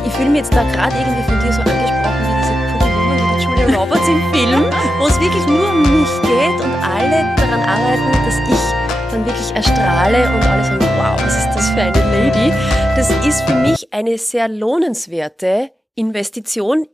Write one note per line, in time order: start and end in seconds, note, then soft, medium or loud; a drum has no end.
0.00 0.48 A#1 medium
0.00 0.48 A#2 medium
0.00 0.13 F3 medium
0.00 0.13 A#3 medium
0.00 0.54 A#3 medium
0.00 0.12 D4 medium
0.00 0.54 D4 medium
0.00 0.13 F4 medium
0.00 0.48 F4 medium
0.00 0.54 F4 medium
0.00 0.12 A#4 medium
0.00 0.50 A#4 medium
0.00 0.50 D5 medium
0.00 0.54 D5 medium
0.00 0.50 A#5 medium
0.13 0.52 F3 medium
0.13 0.52 A#3 medium
0.13 0.52 D4 medium
0.13 0.52 G4 medium
0.13 0.51 A#4 medium
0.13 ride medium
0.51 1.24 C2 loud
0.51 2.77 C2 medium
0.51 0.87 C3 medium
0.51 0.90 C3 medium
0.51 2.77 C3 medium
0.51 0.90 G3 medium
0.51 1.51 G3 medium
0.51 1.51 C4 medium
0.51 0.90 C4 medium
0.51 1.27 E4 loud
0.51 0.89 E4 medium
0.51 1.51 E4 medium
0.51 7.33 G4 medium
0.51 0.88 G4 medium
0.51 2.78 C5 medium
0.51 1.51 C5 medium
0.51 2.78 G5 medium
0.51 0.88 A5 loud
0.51 2.78 C6 loud
0.51 kick loud
0.51 ride medium
0.51 shaker loud
0.89 1.25 A#2 medium
0.89 1.27 C4 soft
0.89 1.28 E4 soft
0.89 1.28 G4 medium
0.89 1.26 G5 medium
0.89 ride medium
1.09 shaker medium
1.28 1.63 C2 medium
1.28 1.64 A2 medium
1.28 1.66 G3 medium
1.28 1.66 C4 medium
1.28 1.65 G4 medium
1.28 1.64 F5 medium
1.28 kick medium
1.28 ride medium
1.66 2.77 C2 medium
1.66 2.02 C3 medium
1.66 2.05 C3 medium
1.66 2.65 G3 medium
1.66 2.03 G3 medium
1.66 2.65 C4 medium
1.66 2.04 C4 medium
1.66 2.05 E4 medium
1.66 2.65 E4 medium
1.66 2.04 G4 medium
1.66 2.65 C5 medium
1.66 2.06 G5 loud
1.66 snare loud
1.66 ride medium
1.66 shaker medium
2.04 2.77 C3 medium
2.04 2.42 G3 medium
2.04 2.43 C4 medium
2.04 2.42 E4 medium
2.04 2.42 F4 medium
2.04 2.41 G4 medium
2.04 2.83 A5 loud
2.04 ride medium
2.24 shaker medium
2.42 2.80 C4 soft
2.42 2.81 E4 medium
2.42 2.80 G4 medium
2.42 ride medium
2.80 5.05 F1 medium
2.80 3.53 F2 loud
2.80 5.05 F2 medium
2.80 3.18 F3 medium
2.80 3.63 F3 medium
2.80 3.79 G3 medium
2.80 3.19 C4 medium
2.80 3.79 C4 medium
2.80 3.55 F4 medium
2.80 3.19 F4 medium
2.80 3.80 F4 medium
2.80 3.17 G4 medium
2.80 3.80 C5 medium
2.80 3.63 C6 loud
2.80 kick loud
2.80 ride medium
2.80 shaker loud
3.00 shaker soft
3.18 3.57 C4 soft
3.18 3.57 F4 soft
3.18 3.57 G4 medium
3.18 ride medium
3.18 shaker soft
3.38 shaker medium
3.57 3.92 F2 medium
3.57 3.95 F3 medium
3.57 3.94 C4 medium
3.57 3.94 F4 medium
3.57 3.94 G4 medium
3.57 3.93 G4 medium
3.57 kick medium
3.57 ride medium
3.76 shaker soft
3.95 5.05 F2 medium
3.95 4.31 F3 medium
3.95 4.32 F3 medium
3.95 4.93 G3 medium
3.95 4.94 C4 medium
3.95 4.33 C4 medium
3.95 4.33 F4 medium
3.95 4.94 F4 medium
3.95 4.33 G4 medium
3.95 4.32 G4 medium
3.95 4.94 C5 medium
3.95 4.31 C6 loud
3.95 snare loud
3.95 ride medium
3.95 shaker loud
4.15 shaker soft
4.33 4.71 F3 medium
4.33 4.69 F3 medium
4.33 4.71 C4 medium
4.33 4.70 F4 medium
4.33 4.72 F4 medium
4.33 4.70 G4 medium
4.33 4.69 D6 loud
4.33 ride medium
4.52 shaker medium
4.71 5.07 E3 medium
4.71 5.09 C4 soft
4.71 5.09 G4 medium
4.71 5.07 C6 medium
4.71 ride medium
4.91 shaker soft
5.09 7.34 F1 medium
5.09 5.81 F2 medium
5.09 7.34 F2 medium
5.09 5.47 F3 medium
5.09 5.45 F3 medium
5.09 6.07 G3 medium
5.09 6.08 C4 medium
5.09 5.47 C4 medium
5.09 5.84 F4 medium
5.09 6.08 F4 medium
5.09 5.47 F4 medium
5.09 5.46 G4 medium
5.09 6.08 C5 medium
5.09 5.49 C6 loud
5.09 kick loud
5.09 clap medium
5.09 ride medium
5.09 shaker loud
5.47 6.20 F3 medium
5.47 5.85 C4 soft
5.47 5.86 F4 soft
5.47 5.85 G4 soft
5.47 6.27 D6 loud
5.47 ride medium
5.66 shaker medium
5.85 6.20 F2 medium
5.85 6.23 F3 medium
5.85 6.24 C4 medium
5.85 6.24 F4 medium
5.85 6.23 G4 medium
5.85 kick medium
5.85 clap medium
5.85 ride medium
6.23 7.34 F2 medium
6.23 6.60 F3 medium
6.23 7.21 G3 medium
6.23 7.22 C4 medium
6.23 6.61 C4 medium
6.23 7.22 F4 medium
6.23 6.62 F4 medium
6.23 6.62 G4 medium
6.23 6.61 G4 medium
6.23 7.22 C5 medium
6.23 6.60 C6 loud
6.23 snare loud
6.23 ride medium
6.23 shaker loud
6.61 6.97 C3 medium
6.61 7.00 F3 medium
6.61 7.00 C4 medium
6.61 6.99 F4 medium
6.61 6.98 G4 medium
6.61 7.01 A5 medium
6.61 ride medium
6.81 shaker medium
6.99 7.35 A#2 medium
6.99 7.38 C4 soft
6.99 7.38 F4 medium
6.99 7.37 G4 medium
6.99 7.35 G5 medium
6.99 ride medium
7.37 8.10 A#1 loud
7.37 9.62 A#1 medium
7.37 9.62 A#2 medium
7.37 7.76 A#2 medium
7.37 8.86 D3 medium
7.37 7.76 D3 medium
7.37 7.76 F3 medium
7.37 8.36 A#3 medium
7.37 7.76 A#3 medium
7.37 8.36 D4 medium
7.37 7.75 D4 medium
7.37 8.12 F4 medium
7.37 8.37 F4 medium
7.37 9.64 F4 medium
7.37 9.64 A#4 medium
7.37 7.75 A#4 medium
7.37 9.64 D5 medium
7.37 8.37 D5 medium
7.37 8.86 A#5 loud
7.37 9.65 A#5 medium
7.37 kick loud
7.37 clap medium
7.37 ride medium
7.37 shaker medium
7.76 8.12 F3 soft
7.76 8.13 A#3 medium
7.76 8.14 D4 medium
7.76 8.14 A#4 medium
7.76 ride medium
7.96 shaker medium
8.13 8.49 A#1 medium
8.13 8.51 F3 medium
8.13 8.51 A#3 medium
8.13 8.50 D4 medium
8.13 8.51 G4 medium
8.13 8.50 A#4 medium
8.13 kick medium
8.13 clap medium
8.13 ride medium
8.51 9.62 A#1 medium
8.51 8.90 A#2 medium
8.51 8.90 D3 medium
8.51 8.89 F3 medium
8.51 9.50 A#3 medium
8.51 8.90 A#3 medium
8.51 8.90 D4 medium
8.51 9.50 D4 medium
8.51 9.51 F4 medium
8.51 8.89 G4 medium
8.51 8.89 A#4 medium
8.51 9.51 C5 medium
8.51 snare loud
8.51 ride medium
8.51 shaker loud
8.90 9.28 F3 medium
8.90 9.28 A#3 medium
8.90 9.28 D4 medium
8.90 9.28 F4 medium
8.90 9.27 A#4 medium
8.90 clap loud
8.90 ride medium
9.09 shaker medium
9.28 9.66 F3 soft
9.28 9.66 A#3 medium
9.28 9.66 D4 medium
9.28 9.65 G4 medium
9.28 9.66 A#4 medium
9.28 ride medium
9.65 10.38 C2 loud
9.65 11.91 C2 medium
9.65 10.02 C3 medium
9.65 10.04 C3 medium
9.65 11.91 C3 medium
9.65 10.65 E3 medium
9.65 10.64 G3 medium
9.65 10.04 G3 medium
9.65 10.65 C4 medium
9.65 10.04 C4 medium
9.65 10.05 E4 medium
9.65 10.41 G4 medium
9.65 13.76 G4 medium
9.65 13.76 C5 medium
9.65 10.03 C5 medium
9.65 10.65 C5 medium
9.65 10.05 G5 loud
9.65 13.76 G5 medium
9.65 13.76 C6 medium
9.65 kick loud
9.65 clap medium
9.65 ride medium
9.65 shaker loud
10.04 10.77 C3 medium
10.04 10.42 C4 soft
10.04 10.42 C5 medium
10.04 10.76 F5 loud
10.04 ride medium
10.24 shaker medium
10.42 10.77 C2 medium
10.42 10.80 G3 medium
10.42 10.80 C4 medium
10.42 10.79 G4 medium
10.42 10.79 C5 medium
10.42 kick medium
10.42 clap medium
10.42 ride medium
10.80 11.91 C2 medium
10.80 11.16 G2 medium
10.80 11.20 C3 medium
10.80 11.79 G3 medium
10.80 11.17 G3 medium
10.80 11.79 C4 medium
10.80 11.18 C4 medium
10.80 11.18 E4 medium
10.80 11.80 E4 medium
10.80 11.18 G4 medium
10.80 11.19 C5 medium
10.80 11.80 C5 medium
10.80 11.16 E5 loud
10.80 snare loud
10.80 ride medium
10.80 shaker loud
11.18 11.54 A#2 medium
11.18 11.57 G3 medium
11.18 11.57 C4 medium
11.18 11.57 E4 medium
11.18 11.56 F4 medium
11.18 11.56 C5 medium
11.18 11.54 G5 loud
11.18 clap medium
11.18 ride medium
11.38 shaker medium
11.57 11.92 A2 medium
11.57 11.94 C4 soft
11.57 11.94 G4 medium
11.57 11.95 C5 soft
11.57 11.96 F5 medium
11.57 ride medium
11.95 12.67 C2 loud
11.95 13.76 C2 medium
11.95 13.76 G2 medium
11.95 12.33 C3 medium
11.95 13.76 C3 medium
11.95 12.94 G3 medium
11.95 12.33 G3 medium
11.95 12.33 C4 medium
11.95 12.94 C4 medium
11.95 12.70 E4 medium
11.95 12.33 E4 medium
11.95 12.94 E4 medium
11.95 12.32 C5 medium
11.95 12.94 C5 medium
11.95 13.76 E5 medium
11.95 kick loud
11.95 clap medium
11.95 ride medium
11.95 shaker medium
12.14 clap soft
12.14 shaker soft
12.33 12.72 C4 soft
12.33 12.72 E4 soft
12.33 12.71 C5 medium
12.33 ride medium
12.52 clap soft
12.52 shaker medium
12.71 13.07 C2 medium
12.71 13.10 G3 medium
12.71 13.10 C4 medium
12.71 13.10 E4 medium
12.71 13.08 G4 medium
12.71 13.09 C5 medium
12.71 kick medium
12.71 clap loud
12.71 ride medium
12.90 clap soft
12.90 shaker soft
13.09 13.76 C2 medium
13.09 13.49 C3 medium
13.09 13.76 G3 medium
13.09 13.47 G3 medium
13.09 13.76 C4 medium
13.09 13.48 C4 medium
13.09 13.76 E4 medium
13.09 13.48 E4 medium
13.09 13.47 G4 medium
13.09 13.76 G4 medium
13.09 13.48 C5 medium
13.09 snare medium
13.09 shaker loud
13.48 13.76 G3 medium
13.48 13.76 C4 medium
13.48 13.76 E4 medium
13.48 13.76 F4 medium
13.48 13.76 C5 medium
13.48 clap medium
13.48 high tom medium
13.67 mid tom medium
13.67 shaker medium